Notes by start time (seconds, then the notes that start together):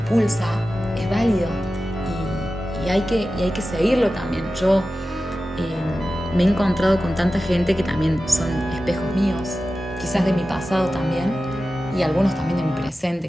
Already playing: A1 A2
0.04 C#5
0.20 C#4
0.36 E5
0.67 F#1 F#2 E5
0.99 F#5
1.30 E5
1.46 C#4
1.62 F#5
1.93 C#3 E5
2.24 F#5
2.56 E5
2.72 C#4
2.87 F#5
3.19 F1 F2 D#5
3.50 A5
3.81 D#4 D#5
3.97 A3
4.12 A5
4.44 C3 D#5
4.75 A5
5.06 D#4 D#5
5.21 A3
5.37 A5
5.68 E1 E2 E5
5.99 B5
6.31 E5
6.47 B3
6.62 B5
6.94 B2 E5
7.24 B5
7.56 E5
7.71 B3
7.87 B5
8.19 B1 B2 D5
8.50 G#5
8.81 D5
8.96 G#3
9.12 G#5
9.43 B1 B2 D5
9.75 G#5
10.05 D5
10.21 G#3
10.37 G#5
10.67 C2 C3 D#5
10.99 F#5
11.30 D#5
11.45 G#3
11.60 F#5
11.92 C2 C3 D#5
12.23 F#5
12.54 D#5
12.70 G#3
12.85 F#5